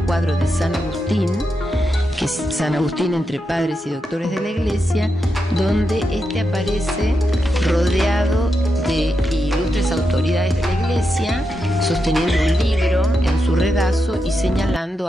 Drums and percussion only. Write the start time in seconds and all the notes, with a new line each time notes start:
0.08 closed hi-hat
0.29 claves
0.41 kick
0.62 closed hi-hat
0.74 kick, clap, closed hi-hat, claves
0.95 open hi-hat
1.28 closed hi-hat
1.34 closed hi-hat
1.40 closed hi-hat, claves
1.50 closed hi-hat
1.73 kick
1.93 closed hi-hat, claves
4.04 snare
4.24 high tom
4.37 snare
4.57 mid tom
4.70 kick, closed hi-hat
5.03 claves
5.23 kick, closed hi-hat
5.36 clap, closed hi-hat
5.56 claves
5.69 kick
5.89 closed hi-hat
6.02 kick, closed hi-hat
6.22 claves
6.24 claves
6.30 claves
6.55 closed hi-hat
6.68 closed hi-hat, claves
6.88 clap, open hi-hat
7.00 kick
7.21 closed hi-hat
7.33 kick, closed hi-hat, claves
7.87 kick, closed hi-hat, claves
7.99 clap, closed hi-hat
8.32 kick
8.53 closed hi-hat, claves
8.65 closed hi-hat
8.86 kick, open hi-hat
8.98 claves
9.19 kick
9.31 closed hi-hat
9.52 clap
9.64 claves
9.71 claves
9.75 claves
9.85 claves
9.86 claves
9.93 claves
9.97 kick, closed hi-hat
10.18 claves
10.51 kick, closed hi-hat
10.63 clap, closed hi-hat
10.84 claves
10.96 kick
11.17 closed hi-hat
11.29 kick, closed hi-hat, claves
11.82 closed hi-hat
11.95 closed hi-hat
12.05 claves
12.15 clap, open hi-hat
12.28 kick
12.48 closed hi-hat
12.55 claves
12.61 kick, closed hi-hat
13.04 closed hi-hat
13.14 kick, claves
13.27 clap, closed hi-hat
13.60 kick, claves
13.80 closed hi-hat
13.93 closed hi-hat
14.13 kick, open hi-hat
14.22 open hi-hat
14.26 claves
14.33 open hi-hat
14.46 kick
14.49 kick
14.52 kick
14.56 kick
14.59 kick, closed hi-hat
14.64 kick
14.69 kick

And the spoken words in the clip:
cuadro de San Agustín, que es San Agustín entre padres y doctores de la Iglesia, donde este aparece rodeado de ilustres autoridades de la Iglesia, sosteniendo un libro en su regazo y señalando